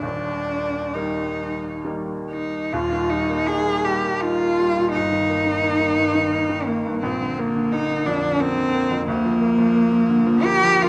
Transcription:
0.03 D#1 D#2 D4
0.95 D#3 G3 A#3 D#4
1.85 D#3 G3 A#3
2.31 D#4
2.73 D#1 D#2 F4
2.92 D#3
3.10 G3 D#4
3.29 A#3
3.47 D#4 G#4
3.67 A#3
3.85 G3 G4
4.05 A#3
4.21 D#4 F4
4.42 A#3
4.60 G3
4.78 A#2
4.93 G1 D#4
5.12 D#3
5.29 A#3
5.46 D#3
5.63 A#3
5.80 D#3
5.98 G2
6.15 D#3
6.32 A#3
6.49 D#3
6.67 A#3
6.86 G2
7.03 A#1 C4
7.21 D3
7.39 A#3
7.56 D3
7.73 A#3 D#4
7.90 D3
8.06 F2 D4
8.23 D3
8.40 A#3 C4
8.57 D3
8.74 A#3
8.90 F2
9.08 D2 A#3
9.24 F3
9.41 A#3
9.58 F3
9.75 A#3
9.92 F3
10.09 D3
10.27 F3
10.44 A#3 G4
10.64 F3
10.83 A#3 F4

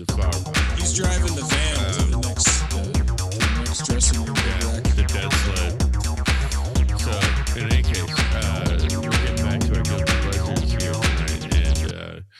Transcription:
0.09 D#2, kick, closed hi-hat
0.22 D#2, closed hi-hat
0.33 F#2, open hi-hat
0.46 D#3, closed hi-hat
0.56 D#2, kick, clap, closed hi-hat
0.70 D#2, closed hi-hat
0.80 D#2, open hi-hat
0.93 D#3, closed hi-hat
1.04 C#2, kick, closed hi-hat
1.17 D#2, closed hi-hat
1.28 F#2, open hi-hat
1.41 D#3, closed hi-hat
1.51 D#2, kick, clap, closed hi-hat
1.65 F#2, closed hi-hat
1.75 D#2, open hi-hat
1.89 D#3, closed hi-hat
1.99 D#2, kick, closed hi-hat
2.13 A#2, closed hi-hat
2.23 F#2, open hi-hat
2.36 D#2, closed hi-hat
2.47 D#2, kick, clap, closed hi-hat
2.60 D#3, closed hi-hat
2.71 D#2, open hi-hat
2.84 D#3, closed hi-hat
2.94 D#2, kick, closed hi-hat
3.08 A#2, closed hi-hat
3.18 F#2, open hi-hat
3.32 A#2, open hi-hat
3.42 D#2, kick, clap, closed hi-hat
3.55 D#3, closed hi-hat
3.66 D#2, open hi-hat
3.79 D#3, closed hi-hat
3.90 C#2, kick, closed hi-hat
4.03 C#2, closed hi-hat
4.14 D#2, open hi-hat
4.27 C#3, closed hi-hat
4.37 C#2, kick, clap, closed hi-hat
4.51 C#2, closed hi-hat
4.61 C#2, open hi-hat
4.74 C#3, closed hi-hat
4.85 B1, kick, closed hi-hat
4.98 C#2, closed hi-hat
5.09 D#2, open hi-hat
5.22 C#3, closed hi-hat
5.32 C#2, kick, clap, closed hi-hat
5.46 E2, closed hi-hat
5.56 C#2, open hi-hat
5.70 C#3, closed hi-hat
5.80 C#2, kick, closed hi-hat
5.93 G#2, closed hi-hat
6.04 D#2, open hi-hat
6.17 C#2, closed hi-hat
6.28 C#2, kick, clap, closed hi-hat
6.41 C#3, closed hi-hat
6.52 C#2, open hi-hat
6.65 C#3, closed hi-hat
6.75 C#2, kick, closed hi-hat
6.89 G#2, closed hi-hat
6.99 D#2, open hi-hat
7.12 G#2, open hi-hat
7.23 C#2, kick, clap, closed hi-hat
7.36 C#3, closed hi-hat
7.47 C#2, open hi-hat
7.60 C#3, closed hi-hat
7.71 D#2 D#3 A#3 F#4 C#5, kick, closed hi-hat
7.84 D#2, closed hi-hat
7.94 F#2, open hi-hat
8.08 D#3, closed hi-hat
8.18 D#2, kick, clap, closed hi-hat
8.32 D#2, closed hi-hat
8.42 D#2, open hi-hat
8.55 D#3, closed hi-hat
8.66 C#2, kick, closed hi-hat
8.79 D#2, closed hi-hat
8.90 F#2, open hi-hat
9.03 D#3, closed hi-hat
9.13 D#2, kick, clap, closed hi-hat
9.27 F#2, closed hi-hat
9.37 D#2, open hi-hat
9.51 D#3, closed hi-hat
9.61 D#2, kick, closed hi-hat
9.74 A#2, closed hi-hat
9.85 F#2, open hi-hat
9.98 D#2, closed hi-hat
10.09 D#2, kick, clap, closed hi-hat
10.22 D#3, closed hi-hat
10.33 D#2, open hi-hat
10.46 D#3, closed hi-hat
10.56 D#2, kick, closed hi-hat
10.70 A#2, closed hi-hat
10.80 F#2, open hi-hat
10.93 A#2, open hi-hat
11.04 D#2, kick, clap, closed hi-hat
11.17 D#3, closed hi-hat
11.28 D#2, open hi-hat
11.41 D#3, closed hi-hat
11.52 C#2 C#3 B3 E4 C#5, kick, closed hi-hat
11.65 C#2, closed hi-hat
11.75 D#2, open hi-hat

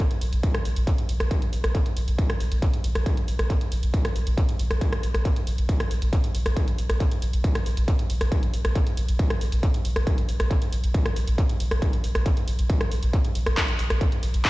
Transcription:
0.11 closed hi-hat
0.21 A#1, open hi-hat
0.33 A#1, closed hi-hat
0.43 kick, closed hi-hat
0.54 cross-stick, closed hi-hat
0.65 A#1, open hi-hat
0.76 A#1, closed hi-hat
0.87 kick, closed hi-hat
0.98 closed hi-hat
1.09 A#1, open hi-hat
1.20 A#1, cross-stick, closed hi-hat
1.31 kick, closed hi-hat
1.42 closed hi-hat
1.53 A#1, open hi-hat
1.64 A#1, cross-stick, closed hi-hat
1.75 kick, closed hi-hat
1.86 closed hi-hat
1.97 A#1, open hi-hat
2.08 A#1, closed hi-hat
2.19 kick, closed hi-hat
2.30 cross-stick, closed hi-hat
2.40 A#1, open hi-hat
2.51 A#1, closed hi-hat
2.62 kick, closed hi-hat
2.73 closed hi-hat
2.84 A#1, open hi-hat
2.95 A#1, cross-stick, closed hi-hat
3.06 kick, closed hi-hat
3.17 closed hi-hat
3.28 A#1, open hi-hat
3.39 A#1, cross-stick, closed hi-hat
3.50 kick, closed hi-hat
3.61 closed hi-hat
3.72 A#1, open hi-hat
3.83 A#1, closed hi-hat
3.94 kick, closed hi-hat
4.05 cross-stick, closed hi-hat
4.16 A#1, open hi-hat
4.27 A#1, closed hi-hat
4.38 kick, closed hi-hat
4.49 closed hi-hat
4.59 A#1, open hi-hat
4.71 A#1, cross-stick, closed hi-hat
4.81 kick, closed hi-hat
4.93 cross-stick, closed hi-hat
5.03 A#1, open hi-hat
5.14 A#1, cross-stick, closed hi-hat
5.25 kick, closed hi-hat
5.36 closed hi-hat
5.47 A#1, open hi-hat
5.58 A#1, closed hi-hat
5.69 kick, closed hi-hat
5.80 cross-stick, closed hi-hat
5.91 A#1, open hi-hat
6.02 A#1, closed hi-hat
6.13 kick, closed hi-hat
6.24 closed hi-hat
6.35 A#1, open hi-hat
6.46 A#1, cross-stick, closed hi-hat
6.57 kick, closed hi-hat
6.68 closed hi-hat
6.78 A#1, open hi-hat
6.90 A#1, cross-stick, closed hi-hat
7.00 kick, closed hi-hat
7.11 closed hi-hat
7.22 A#1, open hi-hat
7.33 A#1, closed hi-hat
7.44 kick, closed hi-hat
7.55 cross-stick, closed hi-hat
7.66 A#1, open hi-hat
7.77 A#1, closed hi-hat
7.88 kick, closed hi-hat
7.99 closed hi-hat
8.10 A#1, open hi-hat
8.21 A#1, cross-stick, closed hi-hat
8.32 kick, closed hi-hat
8.43 closed hi-hat
8.54 A#1, open hi-hat
8.65 A#1, cross-stick, closed hi-hat
8.75 kick, closed hi-hat
8.87 closed hi-hat
8.97 A#1, open hi-hat
9.08 A#1, closed hi-hat
9.19 kick, closed hi-hat
9.30 cross-stick, closed hi-hat
9.41 A#1, open hi-hat
9.52 A#1, closed hi-hat
9.63 kick, closed hi-hat
9.74 closed hi-hat
9.85 A#1, open hi-hat
9.96 A#1, cross-stick, closed hi-hat
10.07 kick, closed hi-hat
10.18 closed hi-hat
10.29 A#1, open hi-hat
10.40 A#1, cross-stick, closed hi-hat
10.51 kick, closed hi-hat
10.62 closed hi-hat
10.73 A#1, open hi-hat
10.84 A#1, closed hi-hat
10.94 kick, closed hi-hat
11.06 cross-stick, closed hi-hat
11.16 A#1, open hi-hat
11.27 A#1, closed hi-hat
11.38 kick, closed hi-hat
11.49 closed hi-hat
11.60 A#1, open hi-hat
11.71 A#1, cross-stick, closed hi-hat
11.82 kick, closed hi-hat
11.93 closed hi-hat
12.04 A#1, open hi-hat
12.15 A#1, cross-stick, closed hi-hat
12.26 kick, closed hi-hat
12.37 closed hi-hat
12.48 A#1, open hi-hat
12.59 A#1, closed hi-hat
12.70 kick, closed hi-hat
12.81 cross-stick, closed hi-hat
12.91 A#1, open hi-hat
13.03 A#1, closed hi-hat
13.13 kick, closed hi-hat
13.25 closed hi-hat
13.35 A#1, open hi-hat
13.46 A#1, cross-stick, closed hi-hat
13.57 kick, clap, closed hi-hat
13.68 closed hi-hat
13.79 A#1, open hi-hat
13.90 A#1, cross-stick, closed hi-hat
14.01 kick, closed hi-hat
14.12 closed hi-hat
14.23 A#1, open hi-hat
14.34 A#1, closed hi-hat
14.45 kick, clap, closed hi-hat

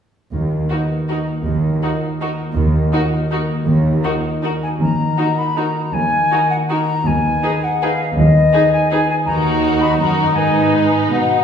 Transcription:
0.32 D#2 D#3
0.51 A#3
0.70 B3 D#4 F#4 A#4
0.90 A#3
1.08 D#4 F#4 A#4
1.27 A#3
1.45 D#2 D#3
1.63 D#4
1.82 D#4 F4 F#4 A#4
2.01 A#3
2.21 D#4 F#4 A#4
2.39 A#3
2.56 D#2 D#3
2.73 D#4
2.92 D#4 F4 F#4 A#4
3.11 A#3
3.30 D#4 F#4 A#4
3.49 A#3
3.66 D#2 D#3
3.84 D#4
4.03 D#4 F4 F#4 A#4
4.24 A#3
4.43 D#4 F#4 A#4
4.62 A#3 G#5
4.81 D#2 D#3 A#5
4.99 A#3
5.18 D#4 F#4 A#4
5.38 F#5 B5
5.56 D#4 F#4 A#4 A#5
5.76 F#4
5.93 D#2 D#3 G#5
6.12 A#3
6.31 D#4 F#4 A#4
6.50 F#5
6.69 D#4 F#4 A#4 A#5
6.88 F#4
7.06 D#2 D#3 G#5
7.24 B3
7.43 D#4 G#4 B4 D#5
7.63 F#5 G#5
7.82 D#4 G#4 B4 F5
8.01 D#5
8.18 D#2 D#3 D#5
8.35 B3
8.53 D#4 G#4 B4 D#5
8.72 G#5
8.91 D#4 G#4 B4 G#5
9.10 D#5 G#5
9.25 D#2 D#3 D#4 F#4 A#4 A#5
9.45 A#3
9.63 D#5
9.81 F#5 B5
9.98 F#2 D#4 F#4 A#4 A#5
10.19 D#5
10.35 G#2 D#4 B4 G#5
10.54 B3
10.72 D#5
10.91 B4
11.12 B2 D#5 F#5
11.31 D#4

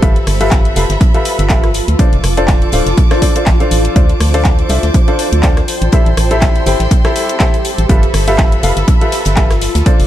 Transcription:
Already playing: G4 A4 A5 E6
0.02 G1 F4 G4 A4 B4 E5 B5, kick, closed hi-hat
0.16 closed hi-hat
0.22 B4
0.27 G1, cross-stick, open hi-hat
0.41 F4 G4 A4 B4 E5, closed hi-hat
0.51 kick, snare, clap, closed hi-hat
0.65 closed hi-hat
0.76 F1 F4 G4 A4 B4 F5, closed hi-hat, open hi-hat
0.90 G1, snare, closed hi-hat
1.01 kick, closed hi-hat
1.14 F4 G4 A4 B4 E5, closed hi-hat
1.25 closed hi-hat, open hi-hat
1.39 G1, closed hi-hat
1.49 F4 G4 A4 B4 E5, kick, snare, clap, closed hi-hat
1.64 cross-stick, snare, closed hi-hat
1.74 snare, closed hi-hat, open hi-hat
1.88 D2, closed hi-hat
1.99 D4 F4 A4 C5 D5 D6, kick, closed hi-hat
2.13 F1, closed hi-hat
2.24 F1, cross-stick, closed hi-hat, open hi-hat
2.37 D4 F4 A4 C5 D5, closed hi-hat
2.48 kick, snare, clap, closed hi-hat
2.62 C5, closed hi-hat
2.72 D1 D4 F4 A4 C5 F5, closed hi-hat, open hi-hat
2.86 F1 D5, snare, closed hi-hat
2.98 kick, closed hi-hat
3.11 D4 F4 A4 C5 D5, cross-stick, snare, closed hi-hat
3.22 D4 F4 A4 C5 D5, kick, closed hi-hat, open hi-hat
3.36 D4 F4 A4 C5 D5, closed hi-hat
3.46 A1, kick, snare, clap, closed hi-hat
3.60 D4 F4 A4 C5 F5, closed hi-hat
3.71 A1, closed hi-hat, open hi-hat
3.85 closed hi-hat
3.96 D2 D4 F4 A4 C5 D5 D6, kick, closed hi-hat
4.09 closed hi-hat
4.20 D2, cross-stick, open hi-hat
4.34 D4 F4 A4 C5 D5, closed hi-hat
4.45 kick, snare, clap, closed hi-hat
4.59 closed hi-hat
4.69 C2 D4 F4 A4 C5 E5, closed hi-hat, open hi-hat
4.83 D2, snare, closed hi-hat
4.94 kick, closed hi-hat
5.08 D4 F4 A4 C5 D5, closed hi-hat
5.19 closed hi-hat, open hi-hat
5.32 D2, closed hi-hat
5.43 D4 F4 A4 C5 D5, kick, snare, clap, closed hi-hat
5.57 cross-stick, snare, closed hi-hat
5.68 G4 A4 G5 C6, snare, closed hi-hat, open hi-hat
5.82 A1, closed hi-hat
5.92 E4 G4 A4 C5 E5, kick, closed hi-hat
6.06 A1, closed hi-hat
6.17 A1, cross-stick, closed hi-hat, open hi-hat
6.31 E4 G4 A4 C5 E5, closed hi-hat
6.41 kick, snare, clap, closed hi-hat
6.56 closed hi-hat
6.66 G1 E4 G4 A4 C5 G5 E6, closed hi-hat, open hi-hat
6.80 A1, snare, closed hi-hat
6.91 kick, closed hi-hat
7.05 E4 G4 A4 C5 E5, cross-stick, snare, closed hi-hat
7.16 closed hi-hat, open hi-hat
7.29 closed hi-hat
7.40 E4 G4 A4 C5 E5, kick, snare, clap, closed hi-hat
7.54 closed hi-hat
7.65 closed hi-hat, open hi-hat
7.78 A1, closed hi-hat
7.89 G1 F4 G4 A4 B4 E5 B5, kick, closed hi-hat
8.03 B4, closed hi-hat
8.14 G1, cross-stick, open hi-hat
8.28 F4 G4 A4 B4 E5, closed hi-hat
8.38 kick, snare, clap, closed hi-hat
8.52 closed hi-hat
8.63 F1 F4 G4 A4 B4 F5, closed hi-hat, open hi-hat
8.77 G1, snare, closed hi-hat
8.88 kick, closed hi-hat
9.01 F4 G4 A4 B4 E5, closed hi-hat
9.12 snare, closed hi-hat, open hi-hat
9.25 G1, snare, closed hi-hat
9.36 F4 G4 A4 B4 E5, kick, snare, clap, closed hi-hat
9.50 cross-stick, snare, closed hi-hat
9.61 snare, closed hi-hat, open hi-hat
9.75 D2, snare, closed hi-hat
9.86 D4 F4 A4 C5 D5 D6, kick, closed hi-hat
10.00 F1, open hi-hat

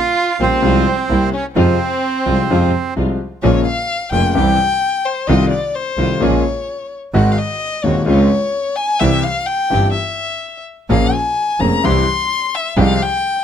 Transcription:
Already playing: F4 F5
0.39 A#1 A#2 C#3 G3 A#3 C4 F4 C5
0.62 C2 C3 F3 G#3 C4 F4
1.09 C2 C3 G3 A#3 C4 E4
1.33 C#4 C#5
1.55 F2 C3 F3 G#3 C4 F4
1.59 C5
2.25 C2 C3 F3 G#3 C4 F4
2.49 F2 C3 F3 G#3 C4 F4
2.96 C2 C3 F3 G#3 C4 F4
3.43 A#1 A#2 C#3 G#3 A#3 C#4 F4 G#4 C#5
3.66 F5
4.12 F1 F2 C#3 G#3 A#3 C#4 F4 G#4 G5
4.34 C2 C3 E3 G3 C4 E4 G4 G5
5.05 C5
5.27 C2 C3 D#3 A3 C4 D#4 F4 D#5
5.50 D5
5.75 C5
5.97 C2 C3 D#3 A3 C4 D#4 F4
6.20 A#1 A#2 C#3 G#3 A#3 C#4 F4 G#4 C#5
7.14 G#1 G#2 D#3 G#3 C4 F#4 F#5
7.32 F5
7.38 D#5
7.83 D#1 D#2 D#3 G#3 C4 F#4 C#5
8.06 C#2 C#3 G#3 C4 C#4 F4 C#5
8.76 G#5
9.00 C2 C3 E3 G3 C4 E4 G4 E5
9.23 F5
9.46 G5
9.70 G1 G2 E3 G3 C4 E4 G4
9.93 E5
10.89 A#1 A#2 F3 A#3 C#4 G#4 F5
11.13 G#5
11.59 F1 F2 F3 A#3 C#4 G#4 A#5
11.83 C2 C3 E3 G3 C4 E4 G4 C6
12.55 E5
12.76 C2 C3 F3 G#3 C4 F4 G4 F5
13.02 G5

